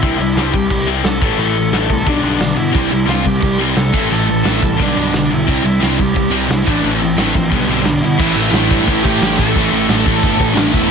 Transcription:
Already playing: E4
0.02 C2 C3 G3 C4, kick, crash
0.18 C2 C3 G3 E4, crash
0.35 C2 C3 G3 C4, snare, crash
0.54 C2 C3 G3 G4, kick, crash
0.70 C2 C3 G3, kick, crash
0.87 C3 G3 C4, crash
1.04 C2 C3 G3 A4, snare, crash
1.21 A1 A2 E3 A3 A4, kick, crash
1.38 A1 A2 E3 A3, crash
1.56 A2 E3, crash
1.72 A1 A2 E3 A3, snare, crash
1.90 C2 A2 E3, kick, crash
2.06 B1 G2 D3 G3 D4, kick, crash
2.23 B1 G2 D3 G3, crash
2.40 B1 G2 D3 D4, snare, crash
2.55 G2 B2 D3 E4, crash
2.72 C2 C3 G3 C4, kick, crash
2.89 C2 C3 G3 E4, crash
3.06 C2 C3 G3 C4 F4, snare, crash
3.23 C2 C3 G3 G4, kick, crash
3.41 C2 C3 G3, kick, crash
3.59 C3 G3 C4, crash
3.76 C2 C3 G3 A4, snare, crash
3.93 A1 A2 E3 A3, kick, crash
4.09 A1 A2 E3 A3 A4, crash
4.27 A2 E3, crash
4.44 A1 A2 E3 A3, snare, crash
4.61 C2 A2 E3, kick, crash
4.77 B1 G2 D3 G3, kick, crash
4.82 G3 D4
4.96 B1 G2 D3 G3, crash
5.13 B1 G2 D3, snare, crash
5.17 D4
5.30 B1 G2 D3 E4, crash
5.47 C2 C3 G3 C4, kick, crash
5.63 C2 C3 G3 E4, crash
5.80 C2 C3 G3 C4, snare, crash
5.98 C2 C3 G3, kick, crash
6.02 G4
6.14 C2 C3 G3, kick, crash
6.31 C3 G3 C4, crash
6.49 C2 C3 G3 E4, snare, crash
6.67 A1 A2 E3 A3 D4, kick, crash
6.83 A1 A2 E3 A3 C4, crash
7.01 A2 E3, crash
7.17 A1 A2 E3 A3, snare, crash
7.35 A#1 A2 E3, kick, crash
7.50 B1 G2 D3 G3, kick, crash
7.55 B3
7.68 B1 G2 D3 G3 C4, crash
7.85 B1 G2 D3 D4, snare, crash
8.01 G2 B2 D3 E4, crash
8.18 A1 A2 E3 A3 C4 E4, kick, crash
8.36 A1 A2 E3 A3 C4 E4, crash
8.51 A1 A2 E3 A3 C4 E4, snare, crash
8.70 G2 A2 E3 A3 C4 E4, kick, crash
8.87 A1 A2 E3 A3 C4 E4, kick, crash
9.03 A2 E3 A3 C4 E4 G4, kick, crash
9.21 A1 A2 E3 A3 C4 E4, snare, crash
9.38 A1 A2 E3 A3 C4 E4 A4, kick, crash
9.55 A1 A2 E3 A3 C4 E4, kick, crash
9.71 A1 A2 E3 A3 C4 E4, crash
9.89 A1 A2 E3 A3 C4 E4, snare, crash
10.06 A1 A2 E3 A3 C4 E4, kick, crash
10.23 G1 A2 E3 A3 C4 E4, kick, crash
10.39 A1 A2 E3 A3 C4 E4, kick, crash
10.54 A1 A2 E3 A3 C4 D4 E4, snare, crash
10.71 E1 A2 E3 A3 C4 E4, kick, crash

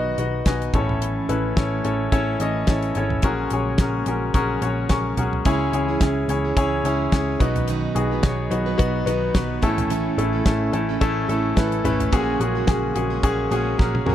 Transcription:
Already playing: B1 B2 D#3 F#3 B3 D#4 F#4 B4 D#5 F#5
0.18 B1 D#4 F#4 B4 D#5, closed hi-hat
0.46 B1 D#4 F#4 B4 D#5 G#5, kick, snare, closed hi-hat
0.62 closed hi-hat
0.74 A1 A2 E3 A3 C#4 E4 A4 C#5 A5, kick, closed hi-hat, floor tom
0.89 floor tom
1.02 closed hi-hat
1.29 A1 C#4 E4 A4 B4, closed hi-hat
1.56 A1 C#4 E4 A4 C#5, kick, snare, closed hi-hat
1.85 A1 C#4 E4 A4 C#5, closed hi-hat
2.12 A1 C#4 E4 A4 C#5, kick, closed hi-hat
2.40 A1 C#4 E4 A4 D#5, closed hi-hat
2.67 A1 C#4 E4 A4 C#5, kick, snare, closed hi-hat
2.82 closed hi-hat
2.95 G#1 C#4 E4 A4 C#5, closed hi-hat
3.10 floor tom
3.22 A#1 A#2 C#3 F#3 G#3 A#3 C#4 F#4 G#4 A#4, kick, closed hi-hat
3.50 A#1 C#4 F#4 G#4 C#5, closed hi-hat
3.78 A#1 C#4 F#4 G#4 A#4, kick, snare, closed hi-hat
4.06 A#1 C#4 F#4 G#4 A#4, closed hi-hat
4.34 A#1 C#4 F#4 G#4 A#4, kick, closed hi-hat
4.62 A#1 C#4 F#4 G#4 C#5, closed hi-hat
4.89 A#1 C#4 F#4 G#4 A#4 C#6, kick, snare, closed hi-hat
5.17 B1 C#4 F#4 G#4 A#4 F#5, closed hi-hat, floor tom
5.33 floor tom
5.45 C#2 C#3 E3 G#3 C#4 E4 G#4 C#5, kick, closed hi-hat
5.73 C#2 C#4 E4 G#4 C#5, closed hi-hat
5.88 C#4 E4 G#4
6.01 C#2 C#4 E4 G#4 C#5, kick, snare, closed hi-hat
6.28 C#2 C#4 E4 G#4 C#5, closed hi-hat
6.45 C#4 E4 G#4
6.57 C#2 C#4 E4 G#4 C#5, kick, closed hi-hat
6.84 C#2 G#3 C#4 E4 G#4 C#5, closed hi-hat
7.12 C#2 G#3 C#4 E4 G#4 C#5, kick, snare, closed hi-hat
7.40 B1 B2 D#3 F#3 B3 D#4 F#4 B4, kick, closed hi-hat
7.56 closed hi-hat, floor tom
7.68 B2 D#3 F#3 B3 D#4 B4, closed hi-hat
7.95 B1 B3 D#4 F#4 G#4, closed hi-hat
8.11 F#3 B3 D#4 B4
8.23 B1 B3 D#4 F#4 C#5, kick, snare, closed hi-hat
8.51 B1 B3 D#4 F#4 B4, closed hi-hat
8.66 F#3 B3 D#4 B4
8.78 B1 B3 D#4 F#4 B4, kick, closed hi-hat
9.06 B1 F#3 B3 D#4 F#4 B4, closed hi-hat
9.34 B1 F#3 B3 D#4 F#4 B4, kick, snare, closed hi-hat
9.62 A1 A2 E3 A3 C#4 E4 A4, kick, closed hi-hat
9.78 closed hi-hat, floor tom
9.90 A2 E3 A3 C#4 E4 A4, closed hi-hat
10.18 A1 A3 C#4 E4 A4, closed hi-hat
10.33 A3 C#4 E4 A4
10.46 A1 A3 C#4 E4 A4, kick, snare, closed hi-hat
10.73 A1 A3 C#4 E4 A4, closed hi-hat
10.89 A3 C#4 E4 A4
11.01 A1 A3 C#4 E4 A4, kick, closed hi-hat
11.29 A1 A3 C#4 E4 A4, closed hi-hat
11.56 A1 A3 C#4 E4 A4 B4, kick, snare, closed hi-hat
11.72 closed hi-hat
11.84 G#1 A3 C#4 E4 A4 B4, closed hi-hat, floor tom
12.00 closed hi-hat, floor tom
12.11 A#1 A#2 C#3 F#3 G#3 A#3 C#4 F#4 G#4, kick, closed hi-hat
12.40 A#1 A#3 C#4 F#4 G#4, closed hi-hat
12.55 C#4 F#4 G#4
12.67 A#1 A#3 C#4 F#4 G#4, kick, snare, closed hi-hat
12.95 A#1 A#3 C#4 F#4 G#4, closed hi-hat
13.10 C#4 F#4 G#4
13.23 A#1 A#3 C#4 F#4 G#4, kick, closed hi-hat
13.50 A#1 A#3 C#4 F#4 G#4, closed hi-hat
13.78 A#1 A#3 C#4 F#4 G#4 A#4, kick, snare
13.95 high tom
14.06 A#1 A#3 C#4 F#4 G#4 A#4, mid tom

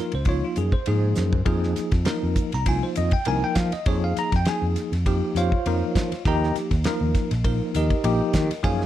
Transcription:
Already playing: F3 A#3 D#4 F4 A#4
0.12 C#2 C5, ride
0.25 F3 A#3 D#4 F4 C#5, kick, ride
0.45 F4
0.56 F#2 G#4, hi-hat pedal, ride
0.72 C5, kick
0.86 G#2 F3 A#3 D#4 G#4, ride
1.15 F#2, snare, hi-hat pedal
1.33 floor tom
1.46 F2 F3 A#3 D#4 G#4, kick, ride
1.63 snare
1.76 muted fretless electric bass stroke, snare, hi-hat pedal, ride
1.92 F2, kick, snare, ride
2.05 F3 A#3 D#4 A#4, snare, ride
2.23 F2
2.36 kick, hi-hat pedal, ride
2.52 C2 A#5, snare, ride
2.66 F3 A#3 D#4 F4 G#5, kick, ride
2.83 C5
2.96 F2 D#5, hi-hat pedal, ride
3.11 G5, kick, ride
3.25 C2 F3 A#3 D#4 A#4 G#5, ride
3.44 G5
3.55 F3 F5, kick, snare, hi-hat pedal, ride
3.72 D#5, muted fretless electric bass stroke, snare, ride
3.86 F2 F3 A#3 D#4 G#4 C#5, kick, ride
4.04 F5
4.17 A#5, muted fretless electric bass stroke, snare, hi-hat pedal, ride
4.32 F2, kick, snare, ride
4.36 G5
4.45 F3 A#3 D#4 G#4 G#5, snare, ride
4.62 F2
4.76 snare, hi-hat pedal, ride
4.92 F2, snare, ride
5.06 F3 A#3 D#4 G4, kick, ride
5.35 F2 F4 C5 C#5 F5, hi-hat pedal, ride
5.52 kick
5.66 F2 F3 A#3 D#4 A#4, ride
5.95 F3, kick, snare, hi-hat pedal, ride
6.12 muted fretless electric bass stroke, snare, ride
6.25 D#2 F3 A#3 D#4 G4 A#4 D#5 G5 A#5, kick, ride
6.44 snare
6.56 snare, hi-hat pedal, ride
6.71 D#2, kick, snare, ride
6.84 F3 A#3 D#4 A#4, snare, ride
7.01 D#2
7.15 kick, snare, hi-hat pedal, ride
7.31 A#1, snare, ride
7.44 F3 A#3 D#4 A#4, kick, ride
7.75 D#2 D#4 G4 A#4 D#5, hi-hat pedal, ride
7.90 kick, ride
8.04 A#1 F3 A#3 D#4 G4, ride
8.33 D#3, kick, snare, hi-hat pedal, ride
8.51 muted fretless electric bass stroke, snare, ride
8.63 F#2 F3 A#3 D#4 G#4 C#5 F5 G#5, kick, ride
8.81 snare

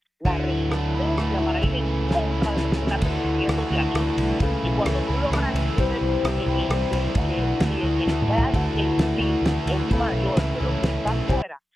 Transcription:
0.25 D2 D3 E3 A3 E4 F#4, kick
0.50 F#3
0.71 E3 A3 D4 E4 F#4, cross-stick
0.95 E4
1.17 E3 A3 E4 F#4, cross-stick
1.38 A3 D4 E4 F#4
1.62 C#2 C#3 E3 A3 C#4 A4, kick
1.85 E3
2.09 E3 A3 C#4 A4, snare
2.32 E4
2.42 snare
2.56 E3 A3 C#4 A4, snare
2.72 snare
2.79 A3 C#4 A4
2.87 snare
3.01 D2 D3 E3 A3 D4 E4 F#4, kick, crash
3.25 D2
3.48 D2 E3 A3 E4 F#4, cross-stick, ride
3.71 D2 D3 D4 E4 F#4
3.75 A3
3.94 D2 E3, cross-stick, ride
3.98 A3 E4 F#4
4.17 C2, ride
4.40 C#2 C#3 E3 A3 C#4 E4 A4, kick, ride
4.63 B1
4.85 C#2 E3 A3 C#4 A4, cross-stick, ride
5.07 C#2 C#3 E3 A3 C#4 E4 A4
5.13 A3 C#4
5.30 C#2 E3 A3 C#4, cross-stick, ride
5.35 A4
5.54 C#2, ride
5.78 C2 C3 E3 G3 C4 E4 G4, kick, ride
6.01 C2
6.23 C2 E3 C4 E4 G4, cross-stick, ride
6.46 C2 G3 C4 E4 G4
6.51 C3 E3
6.69 C2 E3 C4 E4 G4, cross-stick, ride
6.92 C2, ride
7.15 D2 D3 E3 A3 D4 E4 F#4, kick, ride
7.37 B1
7.60 D2 E3 A3 E4 F#4, snare, ride
7.83 D2 A3 D4 F#4
7.88 D3
8.06 D2 E3 A3 E4 F#4, snare
8.22 mid tom
8.28 A2 F#4
8.32 A3 E4
8.38 floor tom
8.53 D2 D3 E3 A3 D4 E4 F#4, kick, ride
8.74 D2
8.98 D2 E3 A3, snare, ride
9.02 E4 F#4
9.19 D2 D4 F#4
9.24 D3 A3
9.42 D2, ride
9.46 E3 A3 E4 F#4, snare
9.66 D2 F#4, ride
9.70 A3 E4
9.91 C#2 C#3 E3 A3 C#4 E4 A4, kick, ride
10.12 B1
10.37 C#2 E3 A3 C#4, snare, ride
10.41 A4
10.59 C#2 C#3 E3 C#4 E4 A4
10.63 A3
10.82 C#2 E3 A3 C#4 A4, snare, ride
11.06 B1 A3 C#4 A4, ride
11.28 C2 C3 E3 G3 C4 E4 G4, kick, ride

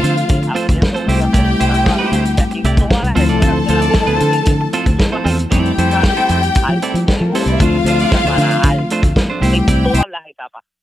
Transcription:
Already playing: F3 A3 C4 F4 F5
0.03 D3 C4 F4 A4 C5, closed hi-hat
0.17 muted clean electric guitar stroke, closed hi-hat
0.29 D3, muted clean electric guitar stroke, kick, closed hi-hat
0.43 muted clean electric guitar stroke, closed hi-hat
0.55 C4 F4 A4 C5, closed hi-hat
0.68 D2, muted clean electric guitar stroke, kick, closed hi-hat
0.81 muted clean electric guitar stroke, kick, snare
0.94 C4 F4 A4 C5, closed hi-hat
1.06 C2 G3 A3 C4 E4 G4 C5 G5, snare, open hi-hat
1.21 muted clean electric guitar stroke, closed hi-hat
1.33 C2 A3 E4 G4 D5, kick, closed hi-hat
1.60 C2 A3 E4 G4 C5, closed hi-hat
1.72 A3 E4 G4 C5, closed hi-hat
1.86 kick, snare
1.99 A3 E4 G4 C5
2.12 D2 A3 E4 G4 C5, closed hi-hat
2.25 muted clean electric guitar stroke, closed hi-hat
2.37 muted clean electric guitar stroke, kick, closed hi-hat
2.51 muted clean electric guitar stroke, closed hi-hat
2.64 C2 A3 E4 G4 D5, closed hi-hat
2.77 muted clean electric guitar stroke, kick, closed hi-hat
2.90 muted clean electric guitar stroke, kick, snare
3.03 C2, muted clean electric guitar stroke, closed hi-hat
3.15 D2 F3 A3 C4 E4 F4 A4 C5 A5, open hi-hat
3.29 C2 C4 F4 A4 D5, closed hi-hat
3.42 D2 C4 F4 A4 C5, kick, closed hi-hat
3.68 D2 C4 F4 A4 C5, closed hi-hat
3.81 C4 F4 A4 D5, closed hi-hat
3.94 kick, snare
4.07 D2 C4 F4 A4 C5, closed hi-hat
4.20 D3 C4 F4 A4 C5, closed hi-hat
4.33 muted clean electric guitar stroke, closed hi-hat
4.45 D3, muted clean electric guitar stroke, kick, closed hi-hat
4.61 muted clean electric guitar stroke
4.73 C4 F4 A4 C5, closed hi-hat
4.86 D2, muted clean electric guitar stroke, kick, closed hi-hat
4.98 muted clean electric guitar stroke, kick, snare
5.12 C4 F4 A4 C5
5.24 E2 C4 F4 A4 C5, snare, open hi-hat
5.38 muted clean electric guitar stroke, closed hi-hat
5.50 F2 G3 A3 C4 D4 E4 G4 A4 D5 G5, kick, closed hi-hat
5.60 E4
5.65 closed hi-hat
5.78 F2 C4 E4 A4 C5, closed hi-hat
5.91 C4 E4 A4 C5, closed hi-hat
6.03 muted clean electric guitar stroke, kick, snare
6.17 C4 E4 A4 C5, closed hi-hat
6.29 F2 C4 E4 A4 C5, closed hi-hat
6.43 muted clean electric guitar stroke, closed hi-hat
6.55 muted clean electric guitar stroke, kick, closed hi-hat
6.69 F3, muted clean electric guitar stroke
6.82 C4 E4 A4 D5, closed hi-hat
6.94 F3, muted clean electric guitar stroke, closed hi-hat
7.08 G3 G4, muted clean electric guitar stroke, kick, snare
7.16 A3 A4
7.21 F3 A#3, muted clean electric guitar stroke
7.25 A#4
7.33 G3 A3 C4 E4 G4 A4 C5, snare, open hi-hat
7.42 D4 D5
7.46 C2 C4 E4 A4 D5, closed hi-hat
7.50 E4 E5
7.59 D2 F3 A3 C4 D4 F4 C5 F5, kick, closed hi-hat
7.84 D2 A3 D4 F4 C5, closed hi-hat
7.99 A3 D4 F4 D5, closed hi-hat
8.12 muted clean electric guitar stroke, kick, snare
8.24 D2 A3 D4 F4 C5, closed hi-hat
8.38 D3 A3 D4 F4 C5, closed hi-hat
8.51 muted clean electric guitar stroke, closed hi-hat
8.63 D3, muted clean electric guitar stroke, kick, closed hi-hat
8.79 muted clean electric guitar stroke
8.90 A3 D4 F4 C5, closed hi-hat
9.03 D2, muted clean electric guitar stroke, kick, closed hi-hat
9.16 muted clean electric guitar stroke, kick, snare
9.30 A3 D4 F4 C5
9.41 C2 G3 A3 B3 C4 E4 G4 C5 G5, snare, open hi-hat
9.49 C4
9.55 muted clean electric guitar stroke, closed hi-hat
9.68 C2 C4 E4 G4 D5, kick, closed hi-hat
9.94 C2 C4 E4 G4 C5, closed hi-hat

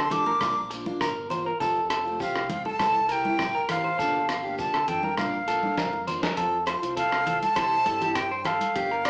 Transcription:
Already playing: C6
0.10 A1 F3 A#3 D4 G4 A4 D6, closed hi-hat, high conga, low conga
0.26 A#4, high conga
0.41 A#1 F3 A#3 D4 F4, kick, cross-stick, high conga, shekere
0.70 F3 A#3 D4 F4, muted clean electric guitar stroke, closed hi-hat, shekere
0.86 A#3 D4 F4, high conga
1.01 G1 A#4, kick, cross-stick, shekere
1.30 F3 A#3 F4 C5, closed hi-hat, low conga
1.46 A#4
1.60 F1 F3 C4 F4 A4, muted steel-string acoustic guitar stroke, kick, shekere
1.90 A4, cross-stick, closed hi-hat, shekere
2.05 A3 C4 F4
2.20 F3 A3 C4 F4 G4 F5, kick, shekere
2.35 C2, cross-stick
2.49 F1 F3 C4 F4, closed hi-hat, high conga, low conga
2.65 A4 A5, high conga
2.79 C2 E3 C4 E4 A4, muted steel-string acoustic guitar stroke, kick, cross-stick, high conga, shekere
3.09 E3 C4 E4 G4 A#4 G5, closed hi-hat, shekere
3.25 C4 E4 G4, high conga
3.39 A1, kick, cross-stick, shekere
3.55 A#4
3.69 E3 C4 F5, cross-stick, closed hi-hat, low conga, shekere
3.73 G4
3.84 C5
3.99 G1 F3 A#3 D4 A4, kick, shekere
4.29 cross-stick, closed hi-hat, shekere
4.44 A#3 D4 G4
4.58 F3 A#3 D4 A5, kick, shekere
4.74 D2 A4, cross-stick
4.88 F2 F3 A#3 A4 G5, closed hi-hat, low conga
4.92 D4
5.03 A#4, high conga
5.17 A#1 F3 A#3 D4 F5, kick, cross-stick, high conga, shekere
5.47 F3 A#3 A4, closed hi-hat, shekere
5.63 A#3 D4, high conga
5.78 F2 A#4, kick, snare, shekere
5.93 high conga
6.07 F3 A#3 D4 C5, closed hi-hat, low conga, shekere
6.23 A#4, snare
6.37 F2 C4 F4 A4, muted steel-string acoustic guitar stroke, kick, closed hi-hat
6.66 A3 C4 F4 C5, cross-stick, closed hi-hat
6.82 C2 C4 F4, closed hi-hat
6.97 A4 F5, kick, closed hi-hat
7.12 cross-stick
7.26 A3 C4 F4 A4, closed hi-hat, low conga
7.43 A5, closed hi-hat, high conga
7.55 C2 E3 C4 E4 G4 C5, kick, cross-stick, closed hi-hat
7.86 G2 E3 C4 E4 G4 A4, closed hi-hat, high conga
8.01 E4 G4, closed hi-hat, low conga
8.05 C4
8.15 G5, kick, cross-stick, closed hi-hat
8.31 C5
8.45 A4 F5, cross-stick, closed hi-hat, low conga
8.61 closed hi-hat, high conga
8.76 G1 A#3 D4 G4, muted steel-string acoustic guitar stroke, kick, closed hi-hat
8.91 A#4
9.05 F3 D5, cross-stick, closed hi-hat

